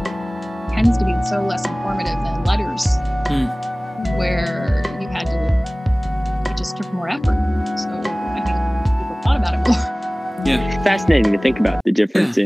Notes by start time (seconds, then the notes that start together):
Already playing: F#3 G#3 C#4 E4 B4 A5
0.05 cross-stick, closed hi-hat
0.42 closed hi-hat
0.67 A#1, closed hi-hat
0.78 B2
0.82 B1 F#3 A3 B3 D4 F#5, kick, closed hi-hat
0.89 E4 C#5
1.26 closed hi-hat
1.64 G#5, cross-stick, closed hi-hat
1.87 F#1
2.05 F#1, cross-stick, closed hi-hat
2.45 A5, kick, closed hi-hat
2.83 G#1 F#5, kick, closed hi-hat
3.05 closed hi-hat
3.25 cross-stick, closed hi-hat
3.63 closed hi-hat
3.98 A3
4.03 A1 F#3 B3 F#4 E5, closed hi-hat
4.08 C#3
4.13 B4
4.46 closed hi-hat
4.67 D5, kick
4.84 cross-stick, closed hi-hat
5.07 B1
5.24 B1 E5, closed hi-hat
5.49 kick
5.64 F#5, closed hi-hat
5.86 kick
6.03 G#1, closed hi-hat
6.26 closed hi-hat
6.45 cross-stick, closed hi-hat
6.83 closed hi-hat
7.17 C#4 D4
7.24 D2 E3 E4 F#4 F#5, kick, closed hi-hat
7.29 G#3 F#4
7.66 closed hi-hat
8.04 G#5, cross-stick, closed hi-hat
8.27 B1
8.44 B1, cross-stick, closed hi-hat
8.85 A5, kick, closed hi-hat
9.23 C#2 F#5, kick, closed hi-hat
9.46 closed hi-hat
9.65 cross-stick, closed hi-hat
10.03 closed hi-hat
10.38 F#3
10.43 F#1 F#3 A3 E4 G#5, closed hi-hat
10.48 G#4
10.53 A4
10.86 closed hi-hat
11.08 E5, kick
11.24 cross-stick, closed hi-hat
11.47 G#1
11.65 G#1 F#5, closed hi-hat